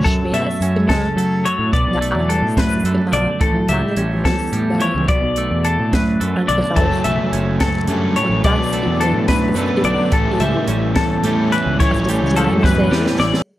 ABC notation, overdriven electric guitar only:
X:1
M:6/8
L:1/8
Q:3/8=71
K:F#phr
V:1 name="Overdriven electric guitar" clef=bass
z6 | z6 | z6 | z6 |
[F,,C,F,A,C]4 [F,,C,F,A,C]2 | [B,,F,B,D]4 [B,,F,B,D]2 | [A,,E,G,CE]4 [A,,E,G,CE]2 | [A,,E,G,CE]4 [A,,E,G,CE]2 |]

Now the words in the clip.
schwer? Es ist immer eine Angst, es ist immer Mangelbewusstsein, ein Brauchen. Und das übrigens ist immer Ego. Also das kleine Selbst,